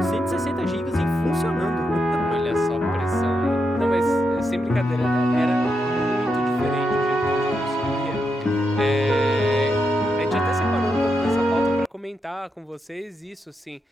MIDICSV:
0, 0, Header, 1, 4, 480
1, 0, Start_track
1, 0, Tempo, 625000
1, 724, Time_signature, 6, 3, 24, 8
1, 9105, End_track
2, 0, Start_track
2, 0, Title_t, "Flugelhorn"
2, 0, Program_c, 0, 56
2, 20, Note_on_c, 0, 64, 68
2, 553, Note_off_c, 0, 64, 0
2, 993, Note_on_c, 0, 66, 64
2, 1203, Note_off_c, 0, 66, 0
2, 1231, Note_on_c, 0, 66, 63
2, 1443, Note_off_c, 0, 66, 0
2, 1462, Note_on_c, 0, 68, 78
2, 1904, Note_off_c, 0, 68, 0
2, 1951, Note_on_c, 0, 68, 73
2, 2053, Note_off_c, 0, 68, 0
2, 2197, Note_on_c, 0, 66, 71
2, 2242, Note_on_c, 0, 68, 64
2, 2254, Note_off_c, 0, 66, 0
2, 2301, Note_on_c, 0, 66, 78
2, 2313, Note_off_c, 0, 68, 0
2, 2667, Note_on_c, 0, 68, 76
2, 2679, Note_off_c, 0, 66, 0
2, 2898, Note_off_c, 0, 68, 0
2, 2913, Note_on_c, 0, 70, 81
2, 3410, Note_off_c, 0, 70, 0
2, 3863, Note_on_c, 0, 66, 76
2, 4079, Note_off_c, 0, 66, 0
2, 4105, Note_on_c, 0, 66, 78
2, 4343, Note_on_c, 0, 68, 95
2, 4354, Note_off_c, 0, 66, 0
2, 4816, Note_on_c, 0, 66, 78
2, 4827, Note_off_c, 0, 68, 0
2, 5041, Note_off_c, 0, 66, 0
2, 5046, Note_on_c, 0, 66, 91
2, 5767, Note_on_c, 0, 64, 70
2, 5778, Note_off_c, 0, 66, 0
2, 6307, Note_off_c, 0, 64, 0
2, 6739, Note_on_c, 0, 68, 74
2, 6844, Note_off_c, 0, 68, 0
2, 6978, Note_on_c, 0, 70, 84
2, 7209, Note_on_c, 0, 63, 80
2, 7220, Note_off_c, 0, 70, 0
2, 7907, Note_off_c, 0, 63, 0
2, 7911, Note_on_c, 0, 66, 86
2, 8367, Note_off_c, 0, 66, 0
2, 8393, Note_on_c, 0, 68, 74
2, 8621, Note_off_c, 0, 68, 0
2, 8630, Note_on_c, 0, 70, 79
2, 9105, Note_off_c, 0, 70, 0
2, 9105, End_track
3, 0, Start_track
3, 0, Title_t, "String section"
3, 0, Program_c, 1, 48
3, 3600, Note_on_c, 1, 47, 58
3, 3602, Note_on_c, 1, 59, 54
3, 3604, Note_on_c, 1, 63, 51
3, 3605, Note_on_c, 1, 66, 68
3, 5030, Note_off_c, 1, 47, 0
3, 5031, Note_off_c, 1, 59, 0
3, 5032, Note_off_c, 1, 63, 0
3, 5033, Note_off_c, 1, 66, 0
3, 5046, Note_on_c, 1, 61, 60
3, 5049, Note_on_c, 1, 49, 61
3, 5049, Note_on_c, 1, 64, 57
3, 5050, Note_on_c, 1, 68, 65
3, 6472, Note_off_c, 1, 61, 0
3, 6474, Note_off_c, 1, 49, 0
3, 6474, Note_off_c, 1, 64, 0
3, 6474, Note_off_c, 1, 68, 0
3, 6504, Note_on_c, 1, 70, 71
3, 6505, Note_on_c, 1, 59, 53
3, 6508, Note_on_c, 1, 56, 56
3, 6509, Note_on_c, 1, 44, 66
3, 7920, Note_off_c, 1, 59, 0
3, 7920, Note_off_c, 1, 70, 0
3, 7922, Note_off_c, 1, 44, 0
3, 7922, Note_off_c, 1, 56, 0
3, 7949, Note_on_c, 1, 42, 62
3, 7950, Note_on_c, 1, 54, 57
3, 7952, Note_on_c, 1, 58, 54
3, 7952, Note_on_c, 1, 68, 69
3, 9105, Note_off_c, 1, 42, 0
3, 9105, Note_off_c, 1, 54, 0
3, 9105, Note_off_c, 1, 58, 0
3, 9105, Note_off_c, 1, 68, 0
3, 9105, End_track
4, 0, Start_track
4, 0, Title_t, "Grand piano"
4, 0, Program_c, 2, 0
4, 0, Control_c, 2, 64, 127
4, 0, Note_on_c, 2, 42, 55
4, 0, Note_on_c, 2, 54, 45
4, 0, Note_on_c, 2, 61, 43
4, 241, Note_on_c, 2, 59, 46
4, 469, Note_off_c, 2, 54, 0
4, 481, Note_on_c, 2, 54, 46
4, 691, Note_off_c, 2, 61, 0
4, 695, Note_off_c, 2, 42, 0
4, 708, Note_off_c, 2, 59, 0
4, 716, Note_off_c, 2, 54, 0
4, 718, Note_on_c, 2, 40, 57
4, 734, Control_c, 2, 64, 0
4, 889, Control_c, 2, 64, 127
4, 962, Note_on_c, 2, 52, 47
4, 1203, Note_on_c, 2, 59, 42
4, 1437, Note_off_c, 2, 52, 0
4, 1448, Note_on_c, 2, 52, 46
4, 1685, Note_on_c, 2, 56, 48
4, 1917, Note_off_c, 2, 52, 0
4, 1928, Note_on_c, 2, 52, 43
4, 2133, Note_off_c, 2, 40, 0
4, 2137, Note_off_c, 2, 59, 0
4, 2152, Note_off_c, 2, 56, 0
4, 2160, Note_off_c, 2, 52, 0
4, 2161, Note_on_c, 2, 42, 55
4, 2175, Control_c, 2, 64, 0
4, 2291, Control_c, 2, 64, 127
4, 2400, Note_on_c, 2, 58, 47
4, 2635, Note_on_c, 2, 61, 44
4, 2869, Note_off_c, 2, 58, 0
4, 2880, Note_on_c, 2, 58, 45
4, 3104, Note_off_c, 2, 61, 0
4, 3115, Note_on_c, 2, 61, 44
4, 3346, Note_off_c, 2, 58, 0
4, 3358, Note_on_c, 2, 58, 45
4, 3575, Note_off_c, 2, 42, 0
4, 3587, Note_off_c, 2, 61, 0
4, 3596, Note_off_c, 2, 58, 0
4, 3607, Note_on_c, 2, 47, 55
4, 3619, Control_c, 2, 64, 0
4, 3758, Control_c, 2, 64, 127
4, 3845, Note_on_c, 2, 59, 47
4, 4092, Note_on_c, 2, 63, 44
4, 4324, Note_off_c, 2, 59, 0
4, 4336, Note_on_c, 2, 59, 46
4, 4570, Note_off_c, 2, 63, 0
4, 4582, Note_on_c, 2, 63, 50
4, 4809, Note_off_c, 2, 59, 0
4, 4821, Note_on_c, 2, 59, 44
4, 5017, Note_off_c, 2, 47, 0
4, 5041, Note_off_c, 2, 63, 0
4, 5048, Note_off_c, 2, 59, 0
4, 5059, Control_c, 2, 64, 0
4, 5060, Note_on_c, 2, 49, 56
4, 5202, Control_c, 2, 64, 127
4, 5302, Note_on_c, 2, 56, 46
4, 5535, Note_off_c, 2, 49, 0
4, 5547, Note_on_c, 2, 49, 45
4, 5766, Note_off_c, 2, 56, 0
4, 5778, Note_on_c, 2, 56, 49
4, 6001, Note_off_c, 2, 49, 0
4, 6013, Note_on_c, 2, 49, 49
4, 6234, Note_off_c, 2, 56, 0
4, 6245, Note_on_c, 2, 56, 44
4, 6476, Note_off_c, 2, 49, 0
4, 6479, Note_off_c, 2, 56, 0
4, 6493, Note_on_c, 2, 44, 56
4, 6498, Control_c, 2, 64, 0
4, 6612, Control_c, 2, 64, 127
4, 6736, Note_on_c, 2, 56, 45
4, 6980, Note_on_c, 2, 59, 46
4, 7201, Note_off_c, 2, 56, 0
4, 7213, Note_on_c, 2, 56, 45
4, 7437, Note_off_c, 2, 59, 0
4, 7449, Note_on_c, 2, 59, 50
4, 7678, Note_off_c, 2, 56, 0
4, 7689, Note_on_c, 2, 56, 48
4, 7898, Note_off_c, 2, 44, 0
4, 7913, Note_off_c, 2, 59, 0
4, 7920, Note_off_c, 2, 56, 0
4, 7920, Note_on_c, 2, 42, 56
4, 7935, Control_c, 2, 64, 0
4, 8074, Control_c, 2, 64, 127
4, 8163, Note_on_c, 2, 58, 47
4, 8409, Note_on_c, 2, 61, 47
4, 8627, Note_off_c, 2, 58, 0
4, 8638, Note_on_c, 2, 58, 49
4, 8869, Note_off_c, 2, 61, 0
4, 8880, Note_on_c, 2, 61, 48
4, 9105, Note_off_c, 2, 42, 0
4, 9105, Note_off_c, 2, 58, 0
4, 9105, Note_off_c, 2, 61, 0
4, 9105, End_track
0, 0, End_of_file